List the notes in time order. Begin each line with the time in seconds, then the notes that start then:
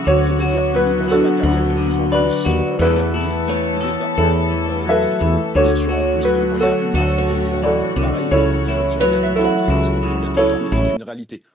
Already playing: F#3 F#4
0.05 D2 D3 F#3 B3 F#4 C#5
0.40 F#4
0.75 F#3 B4
1.08 F#4 A4
1.12 D4 F#4
1.43 D2 F#4
1.77 D3
2.12 F#4 B4 D5
2.45 D#2 F#4
2.79 E2 E3 A3 B3 E4 A4 B4
3.14 E4
3.48 A3 C#5
3.81 A4
4.18 E2 E4 A4
4.51 E3
4.85 F#3 E5
4.90 A4 B4
5.20 E2 E3
5.55 D2 D3 F#4 A4 C#5
5.89 F#4
6.23 F#3 B4
6.60 F#4 A4 C#5
6.94 D2 F#4 A4
7.18 C#5
7.29 A2
7.62 E3 F#4 A4 D5
7.96 C2 D3
8.31 C#2 C#3 E3 E4 A4 C#5
8.68 E4
9.00 F#3 B4 C#5
9.23 E5
9.36 E4 F#4 A4
9.44 F#5
9.68 C#2 E4
10.03 C#3
10.37 E4 A4 C#5
10.72 A1 E4